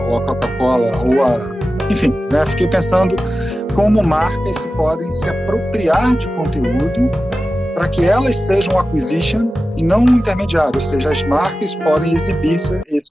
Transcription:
0.00 0.42 F#1 medium
0.00 0.52 F#3 medium
0.00 0.53 F#4 medium
0.00 0.53 G#4 medium
0.00 0.53 A#4 medium
0.00 0.43 C#5 medium
0.00 0.53 F5 loud
0.05 cajon slap soft
0.26 cajon slap soft
0.42 0.70 G#1 medium
0.42 1.13 A#4 medium
0.42 cajon slap loud
0.73 1.77 F#3 medium
0.73 1.77 F#4 medium
0.73 1.77 G#4 medium
0.73 1.77 A#4 medium
0.73 1.78 F5 medium
0.73 cajon slap soft
0.94 1.07 A#1 medium
0.94 cajon bass loud
0.94 cajon slap soft
1.10 1.64 G#4 medium
1.10 cajon slap soft
1.28 cajon bass medium
1.44 muted fingered electric bass stroke soft
1.44 cajon slap soft
1.61 1.76 A#1 medium
1.61 1.80 F#4 medium
1.61 cajon bass medium
1.77 1.95 G1 medium
1.77 2.34 G3 medium
1.77 2.34 G4 medium
1.77 2.50 G4 medium
1.77 2.34 A#4 medium
1.77 2.34 C#5 medium
1.77 2.35 E5 medium
1.77 cajon slap loud
1.99 2.11 F#1 medium
2.14 cajon slap soft
2.31 2.45 G1 medium
2.31 cajon bass medium
2.46 3.06 G#1 loud
2.46 2.88 G#3 medium
2.46 2.88 B3 medium
2.46 2.87 G#4 medium
2.46 2.88 A#4 medium
2.46 3.81 A#4 medium
2.46 2.88 F5 medium
2.46 cajon bass loud
2.68 cajon slap soft
2.81 cajon slap soft
3.00 3.40 G#3 medium
3.00 3.40 B3 medium
3.00 3.40 G#4 medium
3.00 3.40 A#4 medium
3.00 3.41 F5 medium
3.00 cajon slap soft
3.17 3.46 A#1 loud
3.17 cajon slap loud
3.50 4.59 G#3 medium
3.50 4.60 B3 medium
3.50 4.59 F4 medium
3.50 4.59 G#4 medium
3.50 4.59 C#5 medium
3.50 cajon slap soft
3.69 4.13 B1 medium
3.69 cajon bass medium
3.69 cajon slap soft
3.86 cajon slap soft
4.04 cajon bass medium
4.20 4.50 G#1 medium
4.20 5.24 B4 medium
4.20 cajon slap soft
4.56 muted fingered electric bass stroke soft
4.56 cajon slap loud
4.74 4.87 A#1 medium
4.90 cajon slap soft
5.09 5.24 F1 medium
5.22 5.82 F#1 loud
5.22 6.05 F#3 medium
5.22 6.05 F#4 medium
5.22 6.05 G#4 medium
5.22 6.05 A#4 medium
5.22 5.94 C#5 loud
5.22 6.05 F5 medium
5.22 cajon bass loud
5.44 cajon slap soft
5.56 cajon slap soft
5.78 cajon slap soft
5.93 6.22 G#1 medium
5.93 6.47 A#4 medium
5.93 cajon slap loud
6.26 7.29 F#3 medium
6.26 7.29 F#4 medium
6.26 7.29 G#4 medium
6.26 7.29 A#4 medium
6.26 7.30 F5 medium
6.26 cajon slap soft
6.45 6.89 A#1 medium
6.45 6.64 G#4 medium
6.45 cajon bass medium
6.45 cajon slap soft
6.62 7.31 C#5 loud
6.62 cajon slap soft
6.80 cajon bass medium
6.96 7.26 A#1 medium
6.96 cajon slap soft
7.13 cajon bass loud
7.30 7.47 G1 medium
7.30 7.86 G3 medium
7.30 7.86 G4 medium
7.30 7.86 A#4 medium
7.30 7.86 C#5 medium
7.30 8.02 C#5 loud
7.30 7.87 E5 medium
7.30 cajon slap loud
7.51 7.63 F#1 medium
7.66 cajon slap soft
7.83 7.97 G1 medium
7.83 cajon bass medium
7.98 8.58 G#1 medium
7.98 8.40 G#3 medium
7.98 8.40 G#4 medium
7.98 8.40 A#4 medium
7.98 8.40 B4 medium
7.98 8.40 F5 medium
7.98 cajon bass loud
8.03 9.34 G#4 medium
8.20 cajon slap soft
8.33 cajon slap soft
8.35 cajon slap soft
8.52 8.92 G#3 medium
8.52 8.92 G#4 medium
8.52 8.92 A#4 medium
8.52 8.93 B4 medium
8.52 8.93 F5 medium
8.52 cajon slap soft
8.70 8.98 A#1 medium
8.70 cajon slap loud
9.02 10.10 G#3 medium
9.02 10.11 G#4 medium
9.02 10.11 A#4 medium
9.02 10.11 B4 medium
9.02 9.09 C5 medium
9.02 cajon slap soft
9.09 10.14 C#5 medium
9.21 9.35 B1 medium
9.21 cajon bass medium
9.21 cajon slap soft
9.38 cajon slap medium
9.55 9.69 G#2 medium
9.55 cajon bass medium
9.71 9.88 G#1 medium
9.71 cajon slap soft
9.92 10.07 A#1 medium
10.06 10.36 G#1 medium
10.06 10.23 D#6 medium
10.06 cajon slap loud
10.25 10.57 B5 medium
10.42 10.57 F1 medium
10.59 10.92 G#5 medium
10.74 11.34 F#1 loud
10.74 11.57 F#3 loud
10.74 11.57 F#4 medium
10.74 11.57 G#4 medium
10.74 11.57 A#4 medium
10.74 11.57 F5 loud
10.74 cajon bass loud
10.95 cajon slap soft
11.08 11.46 A#4 loud
11.08 cajon slap soft
11.30 cajon slap soft
11.45 11.77 G#4 medium
11.45 cajon slap loud
11.78 12.33 F#3 medium
11.78 12.34 F4 medium
11.78 12.11 F4 medium
11.78 12.34 G#4 medium
11.78 12.34 A#4 medium
11.78 12.34 F5 medium
11.78 cajon slap soft
11.97 cajon bass medium
11.97 cajon slap soft
12.12 12.43 F#1 medium
12.12 12.83 A#4 medium
12.12 cajon slap soft
12.31 cajon bass medium
12.46 12.81 F#3 medium
12.46 12.81 F#4 medium
12.46 12.81 G#4 medium
12.46 12.80 A#4 medium
12.46 12.82 D#5 medium
12.46 cajon slap soft
12.64 12.79 G#1 medium
12.64 cajon bass loud
12.80 12.83 G3 medium

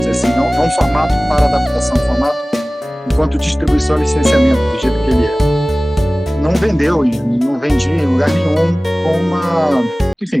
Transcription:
0.00 0.68 B1 loud
0.00 0.15 F#3 medium
0.00 0.15 B3 medium
0.00 0.15 D4 medium
0.00 0.15 F#4 medium
0.00 0.25 C#5 medium
0.23 0.48 D4 medium
0.23 0.54 F5 loud
0.23 snare loud
0.23 closed hi-hat medium
0.52 0.77 C#4 medium
0.52 0.83 F#5 loud
0.52 snare soft
0.52 closed hi-hat medium
0.80 1.07 B1 medium
0.80 1.61 F3 medium
0.80 1.61 F#3 medium
0.80 1.61 B3 medium
0.80 1.05 C#4 medium
0.80 1.61 D4 medium
0.80 1.11 F5 loud
0.80 kick loud
0.80 snare soft
0.80 closed hi-hat medium
1.10 1.35 G#1 medium
1.10 1.34 D4 medium
1.10 1.68 F#5 loud
1.10 kick medium
1.10 snare soft
1.10 closed hi-hat medium
1.38 1.89 B1 loud
1.38 1.62 C#4 medium
1.38 kick loud
1.38 closed hi-hat medium
1.67 1.91 C#4 medium
1.67 3.39 D5 loud
1.67 closed hi-hat medium
1.95 2.21 B1 medium
1.95 2.20 C#4 medium
1.95 kick loud
1.95 closed hi-hat medium
2.24 2.73 D4 medium
2.24 closed hi-hat medium
2.53 snare medium
2.53 closed hi-hat medium
2.82 3.30 C#3 medium
2.82 closed hi-hat medium
3.10 3.61 C#2 medium
3.10 kick loud
3.10 closed hi-hat medium
3.39 3.63 D4 medium
3.39 closed hi-hat medium
3.67 4.70 D2 loud
3.67 3.98 F#4 medium
3.67 4.16 F#4 medium
3.67 kick loud
3.67 closed hi-hat medium
3.96 4.25 A4 loud
3.96 closed hi-hat soft
4.25 4.65 F#3 medium
4.25 4.65 A3 medium
4.25 4.65 D4 medium
4.25 4.49 E4 medium
4.25 4.65 F#4 medium
4.25 4.56 C#5 loud
4.25 snare loud
4.25 closed hi-hat medium
4.54 4.78 D4 medium
4.54 4.82 B4 loud
4.54 closed hi-hat medium
4.82 5.08 A1 loud
4.82 5.02 F#3 medium
4.82 5.02 A3 medium
4.82 5.02 D4 medium
4.82 5.07 D4 medium
4.82 5.02 G#4 medium
4.82 7.08 A4 loud
4.82 closed hi-hat medium
5.11 5.24 D2 loud
5.11 5.36 E4 medium
5.11 kick medium
5.11 closed hi-hat medium
5.40 5.65 D3 loud
5.40 5.64 D4 medium
5.40 kick loud
5.40 closed hi-hat medium
5.68 5.94 D2 loud
5.68 5.93 D4 medium
5.68 closed hi-hat medium
5.97 6.23 F#2 loud
5.97 6.21 D4 medium
5.97 kick medium
5.97 closed hi-hat medium
6.26 7.03 D2 medium
6.26 6.75 E4 medium
6.26 snare soft
6.26 closed hi-hat medium
6.55 snare medium
6.55 closed hi-hat medium
6.83 7.32 D4 medium
6.83 snare soft
6.83 closed hi-hat medium
7.12 7.37 C#2 medium
7.12 closed hi-hat medium
7.41 7.65 E4 medium
7.41 closed hi-hat medium
7.70 9.75 F#2 medium
7.70 8.18 F#4 medium
7.70 8.01 A#4 medium
7.70 kick medium
7.70 closed hi-hat medium
7.98 8.29 B4 medium
7.98 closed hi-hat medium
8.27 8.52 D#4 medium
8.27 8.56 C#5 loud
8.27 snare medium
8.27 closed hi-hat medium
8.56 8.80 C#4 medium
8.56 8.69 B4 medium
8.56 closed hi-hat soft
8.85 9.09 C#4 medium
8.85 9.44 A#4 medium
8.85 closed hi-hat medium
9.13 9.38 D#4 medium
9.13 closed hi-hat soft
9.42 9.67 C#4 medium
9.42 9.73 B4 medium
9.42 closed hi-hat medium
9.71 9.96 C#4 medium
9.71 10.01 A#4 medium
9.71 closed hi-hat medium
10.00 10.13 F#2 medium
10.00 10.13 C#4 medium
10.00 10.13 G#4 medium
10.00 kick medium
10.00 closed hi-hat medium

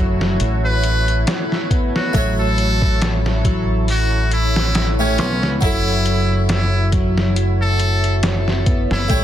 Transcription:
0.00 0.36 F#1 loud
0.00 0.38 F#3 medium
0.00 2.09 F#3 medium
0.00 5.58 A3 medium
0.00 2.10 E4 medium
0.00 9.23 E4 medium
0.00 2.11 F#4 medium
0.00 2.11 A4 medium
0.00 9.23 C#5 medium
0.21 snare soft
0.40 1.24 A1 medium
0.40 closed hi-hat medium
0.65 1.21 B4 loud
0.84 closed hi-hat medium
1.08 closed hi-hat soft
1.27 snare loud
1.27 closed hi-hat medium
1.52 snare soft
1.71 2.12 B3 medium
1.71 kick loud
1.71 closed hi-hat medium
1.96 2.34 F#4 medium
1.96 snare soft
2.13 5.19 A1 loud
2.13 3.41 F#3 medium
2.13 4.93 A3 medium
2.13 4.94 E5 medium
2.13 5.58 A5 medium
2.13 kick loud
2.13 closed hi-hat medium
2.17 4.95 C#5 medium
2.40 3.16 A4 loud
2.58 closed hi-hat medium
2.82 kick medium
3.02 snare loud
3.02 closed hi-hat medium
3.26 snare soft
3.45 3.86 F#3 medium
3.45 kick loud
3.45 closed hi-hat medium
3.88 4.29 F#4 medium
3.88 open hi-hat medium
4.32 4.93 E4 loud
4.32 closed hi-hat medium
4.56 snare medium
4.75 snare loud
4.75 closed hi-hat medium
4.99 5.24 A3 loud
4.99 5.57 C#4 medium
4.99 5.24 G4 medium
4.99 5.25 C#5 loud
5.18 5.43 B1 loud
5.18 5.60 B3 medium
5.18 snare medium
5.18 closed hi-hat medium
5.43 5.60 C#2 medium
5.43 snare soft
5.61 8.86 F#1 loud
5.61 9.05 F#3 medium
5.61 6.89 F#3 medium
5.61 9.23 A3 medium
5.61 9.06 E4 medium
5.61 6.42 E4 loud
5.61 9.07 F#4 medium
5.61 kick loud
5.61 closed hi-hat medium
5.65 9.07 A4 loud
6.06 closed hi-hat medium
6.49 6.89 E4 medium
6.49 snare loud
6.49 closed hi-hat medium
6.92 7.34 F#3 medium
6.92 kick loud
6.92 closed hi-hat medium
7.18 snare soft
7.36 closed hi-hat medium
7.62 8.18 A4 medium
7.80 closed hi-hat medium
8.04 closed hi-hat soft
8.23 snare loud
8.23 closed hi-hat medium
8.48 snare soft
8.66 9.08 B3 medium
8.66 kick loud
8.66 closed hi-hat medium
8.91 9.08 F#1 loud
8.91 9.23 E4 medium
8.91 snare soft
9.08 9.23 A1 loud
9.08 9.23 G3 medium
9.08 9.23 A3 medium
9.08 9.23 C#5 medium
9.08 9.23 G5 medium
9.08 kick loud
9.08 closed hi-hat medium

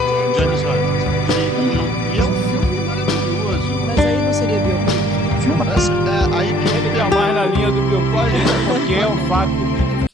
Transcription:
0.00 0.38 G2 medium
0.00 3.93 B2 medium
0.00 0.35 G3 medium
0.00 1.27 B3 medium
0.00 3.93 B3 medium
0.00 0.83 D4 medium
0.00 1.28 F#4 soft
0.00 1.29 G4 medium
0.00 1.28 B4 medium
0.00 1.29 B4 medium
0.00 1.70 B4 medium
0.00 3.93 B4 medium
0.00 10.07 D5 medium
0.00 0.36 F#5 medium
0.00 3.93 F#5 medium
0.00 7.51 D6 loud
0.39 1.02 G1 loud
0.39 3.96 G2 medium
0.39 3.93 D3 medium
0.39 floor tom loud
0.84 1.29 D4 medium
1.06 1.48 G1 medium
1.06 floor tom medium
1.28 4.06 B3 medium
1.28 4.41 D4 medium
1.28 2.15 F#4 medium
1.28 2.15 G4 soft
1.28 2.15 B4 medium
1.28 4.07 B4 medium
1.28 snare loud
1.73 2.59 A1 loud
1.73 floor tom medium
2.18 4.06 F#3 medium
2.18 3.05 G3 medium
2.18 3.05 F#4 soft
2.18 3.05 B4 medium
2.18 kick loud
2.18 floor tom medium
2.63 3.93 G1 loud
2.63 kick loud
3.07 3.94 G3 soft
3.07 3.94 F#4 soft
3.07 3.95 B4 medium
3.07 snare loud
3.52 floor tom medium
3.96 5.27 G1 loud
3.96 7.55 G2 medium
3.96 6.17 A#2 medium
3.96 7.51 G3 medium
3.96 6.16 A#3 medium
3.96 5.28 D4 loud
3.96 7.52 A#4 medium
3.96 7.52 G5 medium
3.96 kick loud
3.96 floor tom loud
4.41 4.85 D4 medium
4.64 floor tom medium
4.86 5.73 D#3 medium
4.86 7.64 A#3 medium
4.86 7.64 D4 medium
4.86 5.74 G4 soft
4.86 8.37 G4 medium
4.86 5.74 D5 medium
4.86 snare loud
5.31 6.17 G1 loud
5.31 floor tom medium
5.76 6.63 D#3 medium
5.76 9.26 G3 medium
5.76 7.11 F4 loud
5.76 6.63 G4 medium
5.76 6.63 D5 medium
5.76 kick medium
5.76 floor tom medium
6.20 7.06 G1 loud
6.20 7.53 D3 loud
6.20 7.52 D4 loud
6.20 kick medium
6.65 7.52 D#3 medium
6.65 7.52 G4 soft
6.65 7.53 D5 medium
6.65 snare loud
7.11 10.07 G4 loud
7.11 floor tom medium
7.55 8.18 C2 loud
7.55 10.07 C3 medium
7.55 9.31 E3 medium
7.55 9.31 E4 medium
7.55 10.07 A4 medium
7.55 10.07 E5 medium
7.55 10.07 C6 loud
7.55 floor tom loud
8.00 8.44 E4 medium
8.22 8.64 C2 medium
8.22 floor tom medium
8.44 9.31 A3 medium
8.44 10.07 C4 medium
8.44 9.32 C4 medium
8.44 10.07 E4 medium
8.44 9.32 E4 medium
8.44 10.07 G4 medium
8.44 snare loud
8.89 9.75 D2 loud
8.89 floor tom medium
9.34 10.07 C3 medium
9.34 10.07 A3 soft
9.34 10.07 A3 medium
9.34 10.07 C4 loud
9.34 10.07 C4 soft
9.34 10.07 E4 medium
9.34 floor tom medium
9.79 10.07 C2 loud
9.79 kick loud
10.01 floor tom medium

